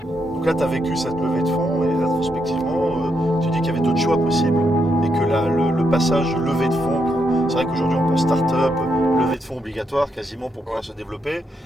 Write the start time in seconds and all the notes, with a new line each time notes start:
0.03 E3 C4 A4
0.27 open hi-hat
0.73 open hi-hat
1.20 open hi-hat
1.67 open hi-hat
2.14 open hi-hat
2.61 open hi-hat
3.08 open hi-hat
3.55 open hi-hat
3.78 G#2 B3 G#4
4.02 open hi-hat
4.48 open hi-hat
4.95 open hi-hat
5.42 open hi-hat
5.66 G4
5.89 open hi-hat
6.36 open hi-hat
6.83 open hi-hat
7.30 open hi-hat
7.53 C4 A4
7.77 open hi-hat
8.23 open hi-hat
8.70 open hi-hat
9.17 open hi-hat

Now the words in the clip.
Donc là, tu as vécu cette levée de fonds et rétrospectivement, euh, tu dis qu'il y avait d'autres choix possibles et que le, passage de levée de fonds, c'est vrai qu'aujourd'hui on pense start-up, levée de fonds obligatoire quasiment pour pouvoir se développer.